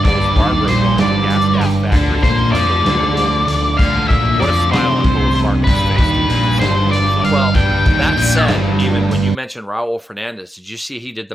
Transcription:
<<
  \new Staff \with { instrumentName = "Lead electric guitar" } { \time 6/8 \key g \dorian \tempo 4. = 64 d''4 c''8 d''4 r8 | r8 c''8 d''2 | f''8 e''8 d''8 c''4 r8 | b'8 b'4 c''8 d''8 f''8 |
g''4. r4. | }
  \new Staff \with { instrumentName = "Distorted electric guitar" } { \time 6/8 \key g \dorian <g d' g' d''>2. | <f a d' a' d''>2. | <f a d' a' d''>2. | <g d' g' d''>2. |
<g d' g' d''>2. | }
  \new Staff \with { instrumentName = "Overdriven electric guitar" } { \clef bass \time 6/8 \key g \dorian g,8 ees8 bes,8 g,4 g,8 | d8 bes8 f8 d4 d8 | d8 bes8 f8 c'8 c4 | g,8 ees8 bes,8 g,4 g,8 |
g,8 ees8 bes,8 g,4 g,8 | }
  \new Staff \with { instrumentName = "Picked electric bass" } { \clef bass \time 6/8 \key g \dorian g,,8 ees,8 bes,,8 g,,4 g,,8 | d,8 bes,8 f,8 d,4 d,8 | d,8 bes,8 f,8 c8 c,4 | g,,8 ees,8 bes,,8 g,,4 g,,8 |
g,,8 ees,8 bes,,8 g,,4 g,,8 | }
  \new DrumStaff \with { instrumentName = "Drums" } \drummode { \time 6/8 <hh bd>8 <hh bd>8 hh8 <hh sn>8 hh8 hh8 | <hh bd>8 <hh bd>8 hh8 <hh sn>8 hh8 hh8 | <hh bd>8 <hh bd>8 hh8 <hh sn>8 <hh bd>8 hh8 | <hh bd>8 <hh bd>8 hh8 <hh sn>8 hh8 hh8 |
<hh bd>8 <hh bd>8 hh8 <hh sn>8 hh8 hh8 | }
>>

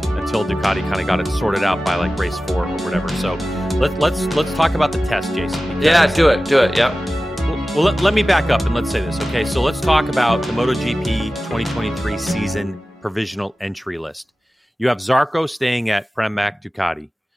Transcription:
<<
  \new Staff \with { instrumentName = "Analog polysynth" } { \time 4/4 \key fis \minor \tempo 4 = 98 <d' fis' a' d''>16 <d' fis' a' d''>8 <d' fis' a' d''>16 r16 <d' fis' a' d''>16 <d' fis' a' e''>8 <d' fis' a' d''>16 <d' fis' a' d''>8 <d' fis' a' fis''>8 <d' fis' a' e''>16 <d' fis' a' d''>8 | <cis' fis' a' cis''>16 <cis' fis' a' cis''>8 <cis' fis' a' cis''>16 r16 <cis' fis' a' cis''>16 <cis' fis' a' e''>8 <cis' fis' a' cis''>16 <cis' fis' a' cis''>8 <cis' fis' a' e''>8 <cis' fis' a' cis''>16 <cis' fis' a' e''>8 | <cis' fis' a' cis''>16 <cis' fis' a' cis''>8 <cis' fis' a' cis''>16 r16 <cis' fis' a' cis''>16 <cis' fis' a' e''>8 <cis' fis' a' cis''>16 <cis' fis' a' cis''>8 <cis' fis' a' e''>8 <cis' fis' a' cis''>16 <cis' fis' a' e''>8 | <cis' e' gis' cis''>16 <cis' e' gis' cis''>8 <cis' e' gis' cis''>16 r16 <cis' e' gis' cis''>16 <cis' e' gis' e''>8 <cis' e' gis' cis''>16 <cis' e' gis' cis''>8 <cis' e' gis' e''>8 <cis' e' gis' cis''>16 <cis' e' gis' e''>8 |
<d' fis' a' d''>16 <d' fis' a' d''>8 <d' fis' a' d''>16 r16 <d' fis' a' d''>16 <d' fis' a' e''>8 <cis' e' gis' cis''>16 <cis' e' gis' cis''>8 <cis' e' gis' e''>8 <cis' e' gis' cis''>16 <cis' e' gis' e''>8 | <cis' fis' a' cis''>8 r2. r8 | }
  \new Staff \with { instrumentName = "Synth arpeggio sound" } { \time 4/4 \key fis \minor fis'16 d'16 a16 fis16 fis'16 d'16 a16 fis16 fis'16 d'16 a16 a16 fis'16 fis16 a16 fis'16 | fis'16 cis'16 a16 fis16 fis'16 cis'16 a16 fis16 fis'16 cis'16 a16 fis16 fis'16 cis'16 a16 fis16 | fis'16 cis'16 a16 fis16 fis'16 cis'16 a16 fis16 fis'16 cis'16 a16 fis16 fis'16 cis'16 a16 fis16 | e'16 cis'16 gis16 e16 e'16 cis'16 gis16 e16 e'16 cis'16 gis16 e16 e'16 cis'16 gis16 e16 |
fis'16 d'16 a16 fis16 fis'16 d'16 a16 fis16 e'16 cis'16 cis'16 gis'16 e'16 gis'16 gis16 e'16 | fis8 r2. r8 | }
  \new Staff \with { instrumentName = "Supersaw synth" } { \time 4/4 \key fis \minor << { d'1 | cis'1~ | cis'1 | cis'1 |
d'2 cis'2 | <fis a cis'>8 r2. r8 | } \\ { <fis a>1~ | <fis a>1~ | <fis a>1 | <e gis>1 |
<fis a>2 <e gis>2 | r1 | } >> }
  \new Staff \with { instrumentName = "Analog synth bass" } { \clef bass \time 4/4 \key fis \minor d,16 d,16 r16 d,16 d,16 d,16 d,16 d,16 d,16 d,16 r16 d,16 d,16 d,,16 d,16 d,16 | fis,,16 fis,,16 r16 fis,,16 fis,,16 fis,,16 fis,,16 fis,,16 fis,,16 fis,,16 r16 fis,,16 fis,,16 fis,,16 fis,,16 fis,,16 | fis,,16 fis,,16 r16 fis,,16 fis,,16 fis,,16 fis,,16 fis,,16 fis,,16 fis,,16 r16 fis,,16 fis,,16 fis,,16 fis,,16 fis,,16 | cis,16 cis,16 r16 cis,16 cis,16 cis,16 cis,16 cis,16 cis,16 cis,16 r16 cis,16 cis,16 cis,16 cis,16 cis,16 |
d,16 d,16 r16 d,16 d,16 d,16 d,16 d,16 cis,16 cis,16 r16 cis,16 cis,16 cis,16 cis,16 cis,16 | fis,,8 r2. r8 | }
  \new DrumStaff \with { instrumentName = "Drums" } \drummode { \time 4/4 <hh bd>8 hho8 <hc hh sn>8 hho8 <hh bd>8 hho8 <hc hh sn>8 <hho bd>8 | <hh bd>8 hho8 <hc hh sn>16 sn16 hho8 <hh bd>8 <hho bd>8 <hc hh sn>8 <hho bd>8 | <hh bd>8 hho8 <hc hh sn>8 hho8 <hh bd>8 hho8 <hc hh sn>8 <hho bd>8 | <hh bd>8 hho8 <hc hh sn>16 sn16 hho8 <hh bd>8 <hho bd>8 <hc hh sn>8 <hho bd>8 |
<hh bd>8 hho8 <hc hh sn>16 sn16 hho8 <hh bd sn>8 hho8 <hc hh sn>8 <hho bd>8 | <hc sn>4 r4 r4 r4 | }
>>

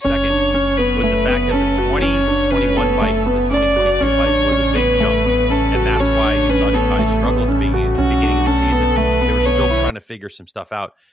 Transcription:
<<
  \new Staff \with { instrumentName = "Violin" } { \time 4/4 \key fis \phrygian \tempo 4 = 121 cis''4. b'4. a'4 | cis''4 b'8 a'4 r8 d''4 | cis''4. b'4. a'4 | cis''4 b'8 a'4 r4. |
fis'4 a'4 b'4 cis''4 | }
  \new Staff \with { instrumentName = "Felt piano" } { \time 4/4 \key fis \phrygian cis'8 d'8 cis'8 b8 a8 b8 cis'8 fis'8 | cis'8 d'8 cis'8 b8 a8 b8 cis'8 fis'8 | cis'8 d'8 cis'8 b8 a8 b8 cis'8 fis'8 | cis'8 d'8 cis'8 b8 a8 b8 cis'8 fis'8 |
cis'8 d'8 cis'8 b8 a8 b8 b8 e'8 | }
  \new Staff \with { instrumentName = "Analog synth pad" } { \clef bass \time 4/4 \key fis \phrygian << { <cis a>1~ | <cis a>1~ | <cis a>1~ | <cis a>1 |
<d b>1 | } \\ { fis1~ | fis1 | g1~ | g1 |
r1 | } >> }
  \new Staff \with { instrumentName = "Analog synth bass" } { \clef bass \time 4/4 \key fis \phrygian fis,,1~ | fis,,1 | a,,1~ | a,,1 |
b,,1 | }
>>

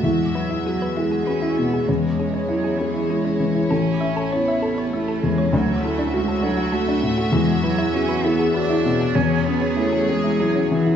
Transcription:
<<
  \new Staff \with { instrumentName = "Synth pluck" } { \time 3/4 \key e \mixolydian \tempo 4 = 98 e'16 r16 b'16 e'16 gis'16 b'16 e'16 gis'16 b'16 e'16 r16 gis'16 | cis'16 r16 gis'16 cis'16 e'16 gis'16 cis'16 e'16 gis'16 cis'16 r16 e'16 | a'16 r16 e''16 a'16 cis''16 e''16 a'16 cis''16 e''16 a'16 r16 cis''16 | d'16 r16 a'16 d'16 fis'16 a'16 d'16 fis'16 a'16 d'16 r16 fis'16 |
e'16 r16 b'16 e'16 gis'16 b'16 e'16 gis'16 b'16 e'16 r16 gis'16 | cis'16 r16 gis'16 cis'16 e'16 gis'16 cis'16 e'16 gis'16 cis'16 r16 e'16 | }
  \new Staff \with { instrumentName = "String section" } { \time 3/4 \key e \mixolydian << { <fis' e''>2. | <e' cis''>2.~ | <e' cis''>2. | <fis' e''>2.~ |
<fis' e''>2. | <gis' cis''>2. | } \\ { gis2.~ | gis2. | cis'2.~ | cis'2. |
fis2.~ | fis2. | } >> }
  \new Staff \with { instrumentName = "Felt piano" } { \time 3/4 \key e \mixolydian e,8 e'8 fis'8 gis'8 fis'8 b,8 | e,8 cis'8 e'8 gis'8 e'8 e8 | a,,8 cis'8 e'8 a'8 e'8 e,8 | d,8 e'8 fis'8 a'8 fis'8 a,8 |
e,8 e'8 fis'8 gis'8 fis'8 b,8 | e,8 cis'8 e'8 gis'8 e'8 e8 | }
  \new Staff \with { instrumentName = "Cello" } { \clef bass \time 3/4 \key e \mixolydian gis8 fis8 fis8 gis8 cis'8 b8 | gis4 fis8 e8 gis4 | cis'4 b4 a8 gis8 | fis8 a8 gis8 fis8 a4 |
gis8 fis8 cis'8 b8 d'4 | cis'8 b8 a8 gis8 fis8 e8 | }
>>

